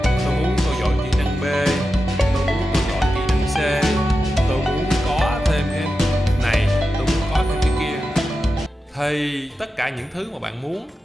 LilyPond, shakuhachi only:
\new Staff \with { instrumentName = "Shakuhachi" } { \time 4/4 \key b \minor \tempo 4 = 111 fis'2. r4 | cis'8 e'4 fis'4 g'8 fis'4 | e'8 fis'4 d'2 r8 | d'32 e'32 d'16 e'4 fis'4. e'4 | }